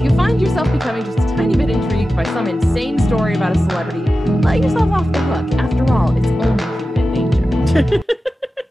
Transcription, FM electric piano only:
0.08 1.32 B2 medium
0.08 1.32 E3 medium
0.08 1.33 F#3 medium
0.08 1.33 A3 medium
0.08 1.34 E4 medium
1.36 2.94 B2 medium
1.36 2.94 E3 medium
1.36 2.95 F#3 medium
1.36 2.95 A3 medium
1.36 2.95 E4 medium
2.97 4.21 B2 medium
2.97 4.22 E3 medium
2.97 4.22 F#3 medium
2.97 4.22 G#3 medium
2.97 4.23 D#4 medium
4.25 5.49 B2 loud
4.25 5.49 E3 medium
4.25 5.50 F#3 medium
4.25 5.50 G#3 medium
4.25 5.50 D#4 loud
5.86 7.10 B2 medium
5.86 7.11 E3 medium
5.86 7.11 F#3 medium
5.86 7.11 A3 medium
5.86 7.12 E4 medium
7.14 8.02 B2 medium
7.14 8.02 E3 medium
7.14 8.02 F#3 medium
7.14 8.02 A3 medium
7.14 8.02 E4 medium

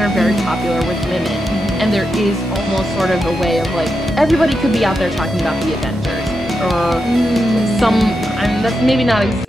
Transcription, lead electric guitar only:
0.00 0.18 F#5 loud
0.18 0.37 E5 medium
0.40 0.61 F#5 loud
0.62 0.84 F#5 loud
0.84 1.05 E5 loud
1.06 1.27 D#5 medium
1.27 2.09 E5 medium
2.56 3.01 E5 loud
3.00 3.21 F#5 loud
3.22 3.42 G#5 loud
3.44 3.66 F#5 loud
3.65 4.13 E5 loud
4.13 4.30 D#5 loud
4.31 4.53 C#5 loud
4.52 4.72 B4 medium
4.75 5.09 C#5 medium
5.12 5.19 D#5 medium
5.20 5.60 E5 medium
6.06 6.51 E5 loud
6.49 6.70 F#5 loud
6.71 6.92 G#5 loud
6.92 7.15 F#5 medium
7.15 7.82 E5 medium
7.80 8.70 F#5 loud
8.67 9.29 E5 medium

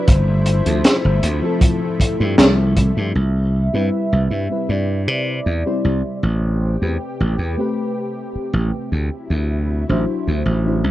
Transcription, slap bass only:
0.08 0.60 G1 medium
0.66 0.81 D2 loud
1.05 1.19 G1 medium
1.23 1.39 D2 medium
2.20 2.35 G2 loud
2.38 2.91 C2 medium
2.97 3.12 G2 loud
3.15 3.68 C2 medium
3.74 3.89 G2 medium
4.12 4.27 C2 medium
4.31 4.47 G2 medium
4.69 5.08 G2 medium
5.08 5.39 C3 medium
5.46 5.63 E2 medium
5.84 6.01 C2 medium
6.23 6.76 A1 medium
6.82 6.96 E2 medium
7.20 7.35 A1 medium
7.38 7.55 E2 medium
8.35 muted slap bass stroke soft
8.54 8.70 A1 loud
8.92 9.09 D2 medium
9.30 9.83 D2 medium
9.89 10.04 A1 medium
10.28 10.42 D2 medium
10.46 10.84 A1 medium
10.84 10.91 C2 medium

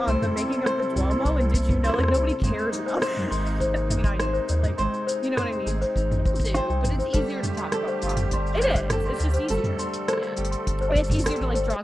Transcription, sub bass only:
0.07 0.16 C2 medium
0.96 1.14 C2 medium
1.25 1.53 C2 loud
1.54 1.89 C2 loud
1.98 2.15 E2 medium
2.13 2.31 C2 medium
2.42 2.52 G#1 loud
3.31 4.40 G#1 medium
4.49 4.67 D#2 loud
4.79 4.88 G#1 medium
5.66 5.84 G#1 medium
5.96 6.25 G#1 loud
6.25 6.60 G#1 loud
6.69 6.85 C2 medium
6.84 7.02 G#1 medium
7.14 7.23 G1 loud
8.03 9.11 G1 medium
9.20 9.38 D2 loud
9.50 9.58 G1 loud
10.38 10.56 G1 medium
10.67 10.95 G1 loud
10.95 11.31 G1 loud
11.40 11.56 A1 medium
11.55 11.73 G1 medium

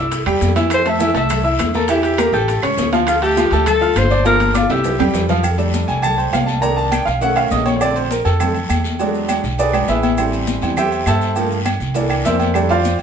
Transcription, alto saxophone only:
0.74 0.86 C5 loud
0.89 1.15 E5 loud
1.17 1.57 E5 loud
1.76 1.89 A4 medium
1.90 2.04 G4 medium
2.04 2.32 G4 medium
2.33 2.61 A4 medium
3.08 3.22 F4 medium
3.22 3.64 G4 medium
3.67 3.99 A4 loud
3.98 4.26 C5 loud
4.26 4.54 A#4 loud
4.57 4.73 F4 medium
4.72 5.15 G4 medium

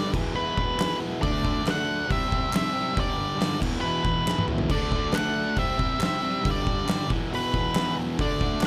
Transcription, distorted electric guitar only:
0.00 0.11 G2 medium
0.00 0.12 D3 medium
0.00 0.13 G3 medium
0.14 0.34 B2 medium
0.14 0.36 E3 medium
0.19 0.33 E2 medium
0.34 0.77 E2 loud
0.34 0.59 B2 medium
0.34 0.55 E3 loud
0.56 0.80 E3 medium
0.60 0.79 B2 medium
0.78 1.20 E2 medium
0.78 1.02 B2 medium
0.78 0.98 E3 medium
0.99 1.20 B2 medium
0.99 1.20 E3 medium
1.21 1.62 D3 loud
1.21 1.45 A3 medium
1.25 1.42 D4 loud
1.43 1.65 A3 medium
1.43 1.66 D4 medium
1.63 2.06 D3 medium
1.63 2.08 A3 medium
1.67 2.08 D4 medium
2.07 2.48 C3 loud
2.07 2.32 G3 medium
2.07 2.27 C4 loud
2.29 2.53 C4 medium
2.33 2.52 G3 medium
2.49 2.93 C3 medium
2.49 2.75 G3 medium
2.54 2.71 C4 loud
2.73 2.95 G3 medium
2.73 2.94 C4 medium
2.92 3.34 G2 loud
2.92 3.17 D3 loud
2.96 3.13 G3 loud
3.14 3.36 D3 medium
3.14 3.38 G3 medium
3.35 3.58 G2 medium
3.35 3.59 D3 medium
3.35 3.59 G3 medium
3.60 3.80 E2 medium
3.60 3.82 B2 medium
3.60 3.83 E3 medium
3.82 4.26 E2 medium
3.82 4.06 B2 medium
3.82 4.03 E3 loud
4.04 4.28 B2 medium
4.04 4.30 E3 medium
4.27 4.69 E2 medium
4.27 4.52 B2 medium
4.27 4.48 E3 medium
4.49 4.71 B2 medium
4.49 4.69 E3 medium
4.71 5.13 D3 loud
4.71 4.94 A3 loud
4.71 4.91 D4 loud
4.92 5.15 A3 medium
4.92 5.17 D4 medium
5.14 5.56 D3 medium
5.14 5.57 A3 medium
5.14 5.58 D4 medium
5.58 5.99 C3 medium
5.58 5.81 G3 loud
5.58 5.77 C4 loud
5.78 6.00 G3 medium
5.78 6.02 C4 medium
6.00 6.42 C3 medium
6.00 6.24 G3 medium
6.00 6.21 C4 medium
6.22 6.44 G3 medium
6.22 6.43 C4 medium
6.41 6.85 G2 medium
6.41 6.67 D3 loud
6.46 6.63 G3 loud
6.64 6.88 D3 medium
6.64 6.89 G3 medium
6.86 7.07 G2 medium
6.86 7.09 D3 medium
6.86 7.08 G3 medium
7.09 7.29 E2 medium
7.09 7.31 B2 medium
7.09 7.33 E3 medium
7.30 7.73 E2 loud
7.30 7.54 B2 loud
7.30 7.51 E3 loud
7.52 7.75 B2 medium
7.52 7.77 E3 medium
7.74 8.17 E2 medium
7.74 7.99 B2 medium
7.74 7.95 E3 medium
7.96 8.17 E3 medium
8.00 8.18 B2 medium
8.18 8.62 D3 loud
8.18 8.44 A3 loud
8.18 8.41 D4 loud
8.42 8.64 A3 medium
8.42 8.65 D4 medium
8.63 8.67 D3 medium

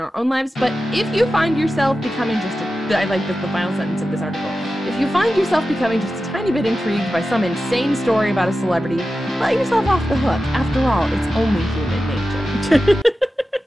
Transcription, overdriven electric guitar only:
0.56 2.00 D2 medium
0.56 2.01 A2 medium
0.56 2.01 D3 medium
0.56 2.02 A3 medium
0.56 2.01 F#4 medium
2.02 2.31 D2 medium
2.02 2.31 A2 medium
2.02 2.31 D3 medium
2.02 2.30 A3 medium
2.02 2.30 F#4 medium
2.32 2.88 D2 medium
2.32 2.89 A2 medium
2.32 2.89 D3 medium
2.32 2.90 A3 medium
2.32 2.90 F#4 medium
2.90 4.34 G2 medium
2.90 4.34 D3 medium
2.90 4.34 G3 medium
2.90 4.34 B3 medium
2.90 4.34 D4 medium
2.90 4.33 G4 medium
4.34 4.62 G2 medium
4.34 4.63 D3 medium
4.34 4.63 G3 medium
4.34 4.63 B3 medium
4.34 4.62 D4 medium
4.34 4.62 G4 medium
4.63 5.20 G2 medium
4.63 5.21 D3 medium
4.63 5.21 G3 medium
4.63 5.21 B3 medium
4.63 5.22 D4 medium
4.63 5.22 G4 medium
5.21 6.65 F2 medium
5.21 6.65 C3 medium
5.21 6.66 F3 medium
5.21 6.66 A3 medium
5.21 6.65 C4 medium
5.21 6.64 F4 medium
6.66 6.95 F2 medium
6.66 6.95 C3 medium
6.66 6.95 F3 medium
6.66 6.95 A3 medium
6.66 6.94 C4 medium
6.66 6.94 F4 medium
6.96 7.52 F2 medium
6.96 7.52 C3 medium
6.96 7.53 F3 medium
6.96 7.54 A3 medium
6.96 7.53 C4 medium
6.96 7.54 F4 medium
7.53 8.97 C3 medium
7.53 8.97 G3 medium
7.53 8.97 C4 medium
7.53 8.98 E4 medium
7.53 8.98 G4 medium
7.53 8.97 C5 medium
8.98 9.26 C3 medium
8.98 9.26 G3 medium
8.98 9.27 C4 medium
8.98 9.27 E4 medium
8.98 9.26 G4 medium
8.98 9.26 C5 medium
9.27 9.84 C3 medium
9.27 9.84 G3 medium
9.27 9.84 C4 medium
9.27 9.85 E4 medium
9.27 9.85 G4 medium
9.27 9.85 C5 medium
9.85 10.13 D2 medium
9.85 10.14 A2 medium
9.85 10.14 D3 medium
10.15 10.42 D2 medium
10.15 10.42 A2 medium
10.15 10.43 D3 medium
10.43 10.71 D2 medium
10.43 10.72 A2 medium
10.43 10.72 D3 medium
10.72 11.00 D2 medium
10.72 11.00 A2 medium
10.72 11.01 D3 medium
11.01 11.30 D2 medium
11.01 11.30 A2 medium
11.01 11.31 D3 loud
11.31 11.58 D2 medium
11.31 11.59 A2 medium
11.31 11.59 D3 loud
11.59 11.87 D2 medium
11.59 11.88 A2 medium
11.59 11.89 D3 medium
11.89 12.16 D2 medium
11.89 12.16 A2 medium
11.89 12.16 D3 medium
12.17 12.45 G2 medium
12.17 12.45 D3 loud
12.17 12.46 G3 medium
12.46 12.73 G2 medium
12.46 12.73 D3 medium
12.46 12.74 G3 medium
12.74 13.02 G2 medium
12.74 13.02 D3 medium
12.74 13.02 G3 medium

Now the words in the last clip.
our own lives. But if you find yourself becoming just a i like the, the final sentence of this article. If you find yourself becoming just a tiny bit intrigued by some insane story about a celebrity let yourself off the hook. After all it's only human nature.